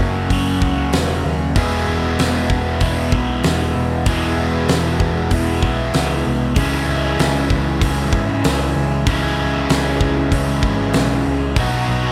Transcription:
Already playing: F#2 C#3 F#3 A#3 C#4 F#4 A#4 F#5
0.00 F#1
0.30 F#1 F#2 C#3 F#3 A#3 C#4 F#4, kick, open hi-hat
0.62 C#2, kick
0.93 E1, snare, open hi-hat
1.25 D#2
1.55 E1 E2 B2 E3 G#3 B3 E4 G#4 E5, kick, open hi-hat
1.88 E1
2.19 E1, snare, open hi-hat
2.50 E1, kick
2.80 E1 E2 B2 E3 G#3 B3, kick, open hi-hat
2.84 E4
3.12 B1, kick
3.43 E1, snare, open hi-hat
3.76 E1
4.05 E1 E2 B2 E3 G#3 B3 E4 G#4 E5, kick, open hi-hat
4.10 G#4
4.68 E1, snare, open hi-hat
5.00 E1, kick
5.30 E1 E2 B2 E3 G#3 B3 E4, kick, open hi-hat
5.62 B1, kick
5.94 C#2, snare, open hi-hat
6.26 C2
6.55 C#2 C#3 E3 G#3 C#4 E4 G#4 E5, kick, open hi-hat
6.88 C#2
7.19 C#2, snare, open hi-hat
7.50 C#2, kick
7.81 C#2 C#3 E3 G#3 C#4 E4, kick, open hi-hat
8.13 G#2, kick
8.44 C#2, snare, open hi-hat
8.76 C#2
9.07 C#2 C#3 E3 G#3 C#4 E4 G#4, kick, open hi-hat
9.69 C#2, snare, open hi-hat
10.01 C#2, kick
10.32 C#2 C#3 E3 G#3 C#4 E4, kick, open hi-hat
10.63 G#1, kick
10.93 B1, snare, open hi-hat
11.27 C#2
11.56 B1 B2 F#3 B3 D#4 F#4 D#5, kick, open hi-hat
11.60 F#4
11.88 B1

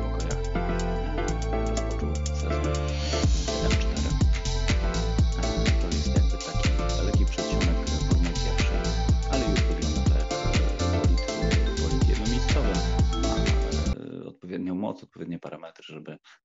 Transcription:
Already playing: A1 C4 A4 G5 C6
0.20 closed hi-hat
0.31 F1 B3 E5 B5, closed hi-hat
0.44 closed hi-hat
0.52 F3 F4 G4 A4 B4 E5 F5
0.69 F3 F4 G4 A4 B4 E5
0.79 closed hi-hat
1.18 F4 G4 A4 B4 F5
1.28 A1 C#4 C#6, closed hi-hat
1.42 closed hi-hat
1.53 A3 E4 G4 A4 C#5 E5
1.66 closed hi-hat
1.77 E4 G4 A4 C#5 E5, closed hi-hat
1.91 closed hi-hat
2.01 D2 D4 C5 F5 D6
2.15 C5, closed hi-hat
2.26 closed hi-hat, reverse cymbal
2.37 F5, closed hi-hat
2.50 D3 D4 F4 A4 C5 E5
2.64 D3 D4 F4 A4 C5 D5, closed hi-hat
2.75 closed hi-hat
2.88 closed hi-hat
3.13 D4 F4 A4 C5 E5, closed hi-hat
3.23 A1 C4 A4 G5 C6, kick, closed hi-hat, tambourine, crash, impact
3.37 closed hi-hat, tambourine
3.45 A3 E4 G4 A4 C5 E5, open hi-hat, tambourine
3.61 A1 G5, tambourine
3.72 A3 E4 G4 A4 C5 E5, kick, clap, closed hi-hat
3.86 tambourine
3.97 D2, open hi-hat, tambourine
4.10 G1, closed hi-hat, tambourine
4.21 F1 B3 E5 B5, kick, closed hi-hat, tambourine
4.34 clap, closed hi-hat, tambourine
4.45 F1, open hi-hat, tambourine
4.59 E5, tambourine
4.69 F3 F4 G4 A4 B4 D5, kick, clap, closed hi-hat
4.83 F3 F4 G4 A4 B4 E5, tambourine
4.94 A1, open hi-hat, tambourine
5.08 tambourine
5.18 C#4 C#6, kick, closed hi-hat, tambourine
5.32 closed hi-hat, tambourine
5.43 A3 E4 G4 A4 C#5 E5, open hi-hat, tambourine
5.57 A1, tambourine
5.67 E4 G4 A4 C#5 E5, kick, clap, closed hi-hat
5.81 closed hi-hat, tambourine
5.92 D2 D4 C5 F5 D6, open hi-hat, tambourine
6.05 C2, closed hi-hat, tambourine
6.14 C5 F5, kick, closed hi-hat, tambourine
6.30 closed hi-hat, tambourine
6.40 open hi-hat, tambourine
6.54 D1, tambourine
6.65 D3 D4 F4 A4 C5 D5, kick, clap, closed hi-hat, tambourine
6.78 A1 D3 D4 F4 A4 C5 D5, closed hi-hat, tambourine
6.89 open hi-hat, tambourine
7.03 tambourine
7.13 A1 C4 A4 G5 C6, kick, closed hi-hat, tambourine
7.27 closed hi-hat, tambourine
7.38 A3 E4 G4 A4 C5 E5, open hi-hat, tambourine
7.44 A4 G5
7.52 A1, tambourine
7.62 A3 E4 G4 A4 C5 E5, kick, clap, closed hi-hat
7.77 tambourine
7.87 D2, open hi-hat, tambourine
8.01 G1, closed hi-hat, tambourine
8.11 F1 B3 E5 B5, kick, closed hi-hat, tambourine
8.25 clap, closed hi-hat, tambourine
8.35 F1, open hi-hat, tambourine
8.49 tambourine
8.56 E5
8.60 F3 F4 G4 A4 B4 D5, kick, clap, closed hi-hat, tambourine
8.74 F3 F4 G4 A4 B4 E5, tambourine
8.84 A1, open hi-hat, tambourine
8.99 tambourine
9.09 C#4 C#6, kick, closed hi-hat, tambourine
9.23 closed hi-hat, tambourine
9.33 A3 E4 G4 A4 C#5 E5, open hi-hat, tambourine
9.47 A1, tambourine
9.57 E4 G4 A4 C#5 E5, kick, clap, closed hi-hat
9.71 closed hi-hat, tambourine
9.82 D2 D4 C5 F5 D6, open hi-hat, tambourine
9.95 C2, closed hi-hat, tambourine
10.06 kick, closed hi-hat, tambourine
10.20 closed hi-hat, tambourine
10.26 C5
10.31 D3 D4 F4 A4 C5 F5, open hi-hat, tambourine
10.44 D1, tambourine
10.55 D3 D4 F4 A4 C5 D5, kick, clap, closed hi-hat
10.69 closed hi-hat, tambourine
10.79 F2 D4 F4 A4 C5 D5, open hi-hat, tambourine
10.93 D4 F4 A4 C5 E5, tambourine
11.04 A1 C4 A4 G5 C6, kick, closed hi-hat, ride, tambourine
11.18 C5, closed hi-hat, tambourine
11.28 A3 E4 G4 A4 C5 E5, open hi-hat, tambourine
11.40 A1 A4, tambourine
11.48 G5
11.52 A3 E4 G4 A4 C5 E5, kick, clap, closed hi-hat, ride
11.66 G4, tambourine
11.77 D2 G4, open hi-hat, tambourine
11.90 G1, closed hi-hat, tambourine
12.01 F1 B3 E5 B5, kick, closed hi-hat, ride, tambourine
12.15 clap, closed hi-hat, tambourine
12.25 F1, open hi-hat, tambourine
12.38 E5, tambourine
12.50 F3 F4 G4 A4 B4 D5, kick, clap, closed hi-hat, ride
12.64 F3 F4 G4 A4 B4 E5, tambourine
12.75 A1, open hi-hat, tambourine
12.88 tambourine
12.99 C#4 C#6, kick, closed hi-hat, ride, tambourine
13.13 E4, closed hi-hat, tambourine
13.23 A3 E4 G4 A4 C#5 E5, open hi-hat, tambourine
13.37 A1 G4, tambourine
13.48 E4 G4 A4 C#5 E5, kick, clap, closed hi-hat, ride, tambourine
13.61 closed hi-hat, tambourine
13.71 D2 D4 C5 F5 D6, open hi-hat, tambourine
13.86 C2, closed hi-hat, tambourine

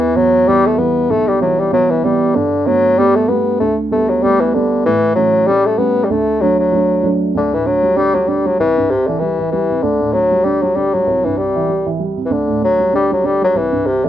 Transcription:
Already playing: E2 E3
0.15 E3 F#3 B3
0.46 E3 G3 B3
0.66 A3
0.78 E3 G3 B3
1.09 B1 A3
1.28 G3
1.40 E3 F#3 G3 B3
1.60 G3
1.71 E3 F#3 G3 B3
1.90 E3
2.03 E3 G3 B3
2.35 G2 D3
2.66 D3 F#3 A3 B3
2.97 G3 A3 B3
3.16 A3
3.28 G3 A3 B3
3.60 D2 A3
3.91 G3 A3 B3
4.09 F#3
4.22 G3 A3 B3
4.40 E3
4.54 D3 G3 A3 B3
4.85 A2 E3
5.15 E3 F#3 A3 C#4
5.47 G3 A3 C#4
5.66 A3
5.78 G3 A3 B3 C#4
6.04 G3
6.10 D2 A3
6.41 F#3 A3 D4
6.59 F#3
6.72 F#3 A3 D4
7.03 F#3 A3 D4
7.35 D2 D3
7.52 A2 E3
7.66 D3 F#3
7.83 G3
7.96 D3 G3
8.14 F#3 G3
8.28 D3 G3
8.45 F#3 G3
8.59 C2 E3
8.77 G2
8.90 C3
9.07 D3 E3
9.19 E3 G3
9.39 E3
9.52 E3 G3
9.70 C3
9.82 D2 D3
10.00 A2
10.13 D3 F#3
10.31 G3
10.44 D3 G3
10.62 F#3 G3
10.76 D3 G3
10.94 F#3 G3
11.07 C2
11.24 G2 E3
11.37 C3 G3
11.56 E3
11.69 G3
11.86 E3
11.99 G3
12.17 C3
12.26 E3
12.30 D2 D3
12.47 A2
12.61 D3 F#3
12.79 G3
12.93 D3 G3
13.11 F#3 G3
13.23 D3 G3
13.42 F#3 G3
13.54 C2 E3
13.72 G2
13.86 C3
14.04 D3 E3

